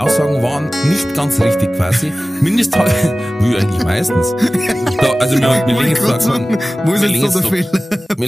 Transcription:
<<
  \new Staff \with { instrumentName = "Upright piano" } { \time 6/8 \key gis \phrygian \tempo 4. = 45 << { cis''4. cis''4 r8 | dis''4 r8 b'4 dis''8 | e''2 r4 | } \\ { a'4. r4. | b'4. r4. | b'2 r4 | } >> }
  \new Staff \with { instrumentName = "Steel-string acoustic guitar" } { \time 6/8 \key gis \phrygian << { a8 b16 cis'4~ cis'16 cis'4 | <b dis' fis'>8 fis'8 fis'4 fis'4 | <e b e'>8 e'8 e'4 r4 | } \\ { fis,4. fis4. | gis,4. b4. | b,4. e4. | } >> }
>>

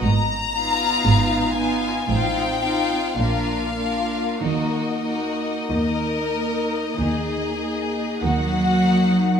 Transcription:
<<
  \new Staff \with { instrumentName = "Violin section" } { \time 4/4 \key ees \minor \tempo 4 = 49 bes''4. aes''8 g''4 f''4 | ees''2. ges''4 | }
  \new Staff \with { instrumentName = "Flute section" } { \time 4/4 \key ees \minor r1 | r2. ges''4 | }
  \new Staff \with { instrumentName = "Violin section" } { \time 4/4 \key ees \minor r8 <f' f''>4 <f' f''>8 <f' f''>8 <f' f''>8 <f' bes'>8 <f' bes'>8 | <ges' bes'>8 <ges' bes'>8 bes'4 aes'4 ges'4 | }
  \new Staff \with { instrumentName = "Viola section" } { \time 4/4 \key ees \minor r8 <ces' ees'>4 <ces' ees'>8 <c' ees'>8 <c' ees'>8 <bes d'>8 <bes d'>8 | <bes ees'>8 <bes ees'>4 <bes ees'>4 <bes ees'>4 <bes ees'>8 | }
  \new Staff \with { instrumentName = "Cello section" } { \clef bass \time 4/4 \key ees \minor aes,4 aes,4 a,4 bes,4 | ees4 ees4 ees4 <ees ges>4 | }
  \new Staff \with { instrumentName = "Double bass section" } { \clef bass \time 4/4 \key ees \minor aes,,4 aes,,4 a,,4 bes,,4 | ees,4 ees,4 ees,4 ees,4 | }
>>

